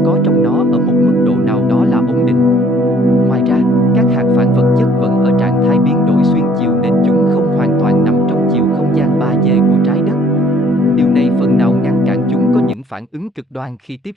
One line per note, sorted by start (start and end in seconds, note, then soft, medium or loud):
0.00 0.53 D3 medium
0.00 12.73 G3 medium
0.00 12.73 B3 medium
0.00 12.73 E4 medium
0.00 12.73 B4 medium
0.54 5.53 C3 medium
5.51 10.51 D3 medium
10.54 12.73 C3 medium